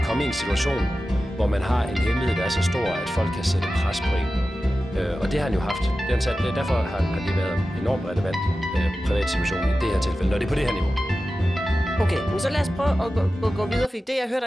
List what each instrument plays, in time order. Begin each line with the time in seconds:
0.01 clean electric guitar D5
0.09 steel-string acoustic guitar F3 B3 D4 G4, clean electric guitar A#4
0.20 upright bass B1, steel-string acoustic guitar F3 B3 D4 G4, clean electric guitar F5
0.31 clean electric guitar D5
0.39 steel-string acoustic guitar F3 B3 D4 G4, clean electric guitar A#4, muted upright bass stroke
0.50 upright bass C2, steel-string acoustic guitar C3 G3 A#3 E4 G4, clean electric guitar G5
0.60 clean electric guitar D5
0.68 steel-string acoustic guitar A#3 E4 G4, clean electric guitar A#4, muted upright bass stroke
0.78 upright bass A1, steel-string acoustic guitar G3 A#3 E4 G4, clean electric guitar G4
0.97 steel-string acoustic guitar A#3 E4 G4, muted upright bass stroke
1.08 upright bass A#1, steel-string acoustic guitar C3 G3 A#3 E4 G4
1.27 steel-string acoustic guitar A#3 E4 G4, muted upright bass stroke
1.38 upright bass C2, steel-string acoustic guitar G3 A#3 E4 G4
1.57 steel-string acoustic guitar A#3 E4 G4, muted upright bass stroke
1.68 upright bass D2, steel-string acoustic guitar G2 D3 F3 B3 F4 G4
1.87 steel-string acoustic guitar F3 B3 F4 G4
1.96 upright bass B1, steel-string acoustic guitar F3 B3 F4 G4, clean electric guitar F5
2.06 clean electric guitar D5
2.16 steel-string acoustic guitar F3 B3 F4 G4, clean electric guitar A#4
2.26 upright bass E2, steel-string acoustic guitar G2 D3 F3 B3 F4 G4, clean electric guitar F5
2.36 clean electric guitar D5
2.45 steel-string acoustic guitar F3 B3 F4 G4, clean electric guitar A#4, muted upright bass stroke
2.56 upright bass F2, steel-string acoustic guitar F3 B3 F4 G4, clean electric guitar F5
2.66 clean electric guitar D5
2.74 steel-string acoustic guitar F3 B3 F4 G4, clean electric guitar A#4, muted upright bass stroke
2.85 steel-string acoustic guitar G2 D3 F3 B3 F4 G4, upright bass G2, clean electric guitar G5
2.95 clean electric guitar D5
3.04 steel-string acoustic guitar F3 B3 F4 G4, clean electric guitar A#4, muted upright bass stroke
3.15 upright bass E2, steel-string acoustic guitar F3 B3 F4 G4, clean electric guitar B4
3.34 steel-string acoustic guitar F3 B3 F4 G4, muted upright bass stroke
3.45 upright bass F2, steel-string acoustic guitar G2 D3 F3 B3 F4 G4
3.62 steel-string acoustic guitar F3 B3 F4 G4, clean electric guitar G4 E5, muted upright bass stroke
3.74 upright bass D2, steel-string acoustic guitar F3 B3 F4 G4, clean electric guitar G4 E5
3.91 steel-string acoustic guitar F3 B3 F4 G4, clean electric guitar B4 G5, muted upright bass stroke
4.02 upright bass C2, steel-string acoustic guitar C3 G3 A#3 E4 G4, clean electric guitar A#4 G5
4.22 steel-string acoustic guitar A#3 E4 G4, clean electric guitar E5, muted upright bass stroke
4.33 upright bass A#1, steel-string acoustic guitar G3 A#3 E4 G4
4.52 steel-string acoustic guitar A#3 E4 G4, muted upright bass stroke
4.62 upright bass C2, steel-string acoustic guitar C3 G3 A#3 E4 G4
4.81 steel-string acoustic guitar A#3 E4 G4, muted upright bass stroke
4.92 upright bass G#1, steel-string acoustic guitar G3 A#3 E4 G4
5.10 steel-string acoustic guitar A#3 E4 G4, muted upright bass stroke
5.21 upright bass G1, steel-string acoustic guitar C3 G3 A#3 E4 G4
5.40 steel-string acoustic guitar A#3 E4 G4, muted upright bass stroke
5.51 upright bass A1, steel-string acoustic guitar G3 A#3 E4 G4
5.69 steel-string acoustic guitar A#3 E4 G4, clean electric guitar C6, muted upright bass stroke
5.80 upright bass A#1, steel-string acoustic guitar C3 G3 A#3 E4 G4
5.99 steel-string acoustic guitar A#3 E4 G4, clean electric guitar A5, muted upright bass stroke
6.10 upright bass C2, steel-string acoustic guitar G3 A#3 E4 G4, clean electric guitar G5
6.27 steel-string acoustic guitar A#3 E4 G4, clean electric guitar E5, muted upright bass stroke
6.38 steel-string acoustic guitar G2 D3 F3 B3 D4 G4, upright bass G2, clean electric guitar D5
6.57 steel-string acoustic guitar F3 B3 D4 G4, clean electric guitar B4, muted upright bass stroke
6.68 upright bass D2, steel-string acoustic guitar F3 B3 D4 G4, clean electric guitar A4
6.85 steel-string acoustic guitar B3 D4 G4, clean electric guitar G4
6.89 steel-string acoustic guitar F3
6.97 upright bass E2, steel-string acoustic guitar G2 D3 F3 B3 D4 G4, clean electric guitar E4
7.16 steel-string acoustic guitar F3 B3 D4 G4, clean electric guitar D4, muted upright bass stroke
7.27 upright bass F#2, steel-string acoustic guitar F3 B3 D4 G4, clean electric guitar D4
7.45 steel-string acoustic guitar F3 B3 D4 G4, muted upright bass stroke
7.57 upright bass G2, steel-string acoustic guitar G2 D3 F3 B3 D4 G4
7.75 steel-string acoustic guitar F3 B3 D4 G4, muted upright bass stroke
7.87 upright bass A2, steel-string acoustic guitar F3 B3 D4 G4
8.05 steel-string acoustic guitar F3 B3 D4 G4, muted upright bass stroke
8.16 steel-string acoustic guitar G2 D3 F3 B3 D4 G4, upright bass G2
8.34 steel-string acoustic guitar F3 B3 D4 G4, clean electric guitar B5, muted upright bass stroke
8.44 upright bass E2, steel-string acoustic guitar F3 B3 D4 G4
8.63 steel-string acoustic guitar F3 B3 D4 G4, clean electric guitar B5, muted upright bass stroke
8.74 upright bass D2, steel-string acoustic guitar D3 F#3 C4 D4 A4, clean electric guitar A5
8.93 steel-string acoustic guitar C4 D4 A4, clean electric guitar B5
9.04 upright bass C2, steel-string acoustic guitar F#3 C4 D4 A4, clean electric guitar A5
9.22 steel-string acoustic guitar C4 D4 A4, clean electric guitar E5
9.33 upright bass A1, steel-string acoustic guitar D3 F#3 C4 D4 A4, clean electric guitar A5
9.51 steel-string acoustic guitar C4 D4 A4, clean electric guitar E5, muted upright bass stroke
9.62 upright bass B1, steel-string acoustic guitar F#3 C4 D4 A4, clean electric guitar D5
9.81 steel-string acoustic guitar C4 D4 A4, clean electric guitar C5
9.92 upright bass C2, steel-string acoustic guitar C3 G3 A#3 E4 G4
10.10 steel-string acoustic guitar A#3 E4 G4, muted upright bass stroke
10.21 upright bass A#1, steel-string acoustic guitar G3 A#3 E4 G4
10.39 steel-string acoustic guitar A#3 E4 G4, muted upright bass stroke
10.50 upright bass G1, steel-string acoustic guitar C3 G3 A#3 E4 G4
10.68 steel-string acoustic guitar A#3 E4, clean electric guitar C6, muted upright bass stroke
10.80 upright bass C2, steel-string acoustic guitar G3 A#3 E4 G4
10.97 steel-string acoustic guitar A#3 E4 G4, clean electric guitar C6, muted upright bass stroke
11.09 steel-string acoustic guitar G2 D3 F3 B3 F4 G4, upright bass G2, clean electric guitar A5
11.27 steel-string acoustic guitar F3 B3 F4 G4, clean electric guitar B5, muted upright bass stroke
11.39 upright bass F2, steel-string acoustic guitar F3 B3 F4 G4, clean electric guitar A5
11.57 steel-string acoustic guitar F3 B3 F4 G4, clean electric guitar E5, muted upright bass stroke
11.66 upright bass D2, steel-string acoustic guitar G2 D3 F3 B3 F4 G4, clean electric guitar A5
11.87 steel-string acoustic guitar F3 B3 F4 G4, clean electric guitar E5
11.97 upright bass F2, steel-string acoustic guitar F3 B3 F4 G4, clean electric guitar D5
12.15 steel-string acoustic guitar F3 B3 F4 G4, clean electric guitar D5, muted upright bass stroke
12.27 upright bass G2, steel-string acoustic guitar G2 D3 F3 B3 F4 G4
12.45 steel-string acoustic guitar F3 B3 F4 G4, muted upright bass stroke
12.56 upright bass E2, steel-string acoustic guitar F3 B3 F4 G4
12.75 steel-string acoustic guitar F3 B3 F4 G4, muted upright bass stroke
12.85 upright bass D2, steel-string acoustic guitar D3 F#3 C4 D4 A4
13.04 steel-string acoustic guitar C4 D4 A4
13.14 upright bass F#2, steel-string acoustic guitar F#3 C4 D4 A4
13.33 steel-string acoustic guitar C4 D4 A4, muted upright bass stroke
13.43 steel-string acoustic guitar G2 D3 F3 B3 F4 G4, upright bass G2
13.62 steel-string acoustic guitar F3 B3 F4 G4, muted upright bass stroke
13.72 upright bass G1, steel-string acoustic guitar F3 B3 F4 G4, clean electric guitar F5